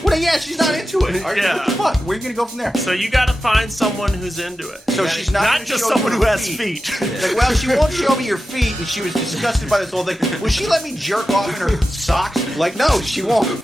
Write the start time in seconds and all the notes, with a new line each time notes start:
0.07 kick, closed hi-hat
0.21 closed hi-hat
0.34 closed hi-hat
0.47 closed hi-hat
0.61 snare
0.75 closed hi-hat
0.87 closed hi-hat
1.01 kick, closed hi-hat
1.14 closed hi-hat
1.27 closed hi-hat
1.41 snare, closed hi-hat
1.54 closed hi-hat
1.68 snare
1.81 closed hi-hat
1.94 kick, closed hi-hat
2.08 closed hi-hat
2.21 closed hi-hat
2.35 closed hi-hat
2.48 closed hi-hat
2.61 closed hi-hat
2.75 snare
2.88 closed hi-hat
3.01 closed hi-hat
3.14 kick, closed hi-hat
3.27 kick, closed hi-hat
3.41 closed hi-hat
3.55 kick, snare, closed hi-hat
3.68 closed hi-hat
3.82 snare
3.95 closed hi-hat
4.08 kick, closed hi-hat
4.22 closed hi-hat
4.35 closed hi-hat
4.48 closed hi-hat
4.62 closed hi-hat
4.75 closed hi-hat
4.88 snare
5.02 closed hi-hat
5.14 closed hi-hat
5.28 kick, closed hi-hat
5.41 closed hi-hat
5.55 closed hi-hat
5.69 snare, closed hi-hat
5.82 closed hi-hat
5.96 snare
6.09 closed hi-hat
6.22 kick, closed hi-hat
6.35 snare, closed hi-hat
6.48 closed hi-hat
6.62 closed hi-hat
6.75 closed hi-hat
6.88 snare, closed hi-hat
7.02 snare
7.16 closed hi-hat
7.28 open hi-hat
7.42 kick, closed hi-hat
7.55 kick, closed hi-hat
7.69 closed hi-hat
7.82 kick, snare, closed hi-hat
7.95 closed hi-hat
8.09 snare
8.22 closed hi-hat
8.35 open hi-hat
8.49 snare, closed hi-hat
8.62 kick, crash
8.76 closed hi-hat
8.89 closed hi-hat
9.02 snare, closed hi-hat
9.15 snare
9.29 closed hi-hat
9.42 closed hi-hat
9.55 kick, closed hi-hat
9.68 closed hi-hat
9.82 closed hi-hat
9.96 closed hi-hat
10.09 closed hi-hat
10.23 snare
10.36 closed hi-hat
10.49 kick, open hi-hat
10.63 snare, closed hi-hat
10.76 closed hi-hat
10.90 closed hi-hat
11.03 closed hi-hat
11.16 snare, closed hi-hat
11.29 snare
11.43 closed hi-hat
11.55 closed hi-hat
11.69 kick, closed hi-hat
11.82 kick, closed hi-hat
11.96 closed hi-hat
12.09 kick, snare, closed hi-hat
12.22 closed hi-hat
12.36 snare
12.49 closed hi-hat
12.62 open hi-hat
12.76 snare, closed hi-hat
12.89 kick, closed hi-hat
13.03 closed hi-hat
13.16 closed hi-hat
13.29 snare, closed hi-hat
13.42 snare
13.56 closed hi-hat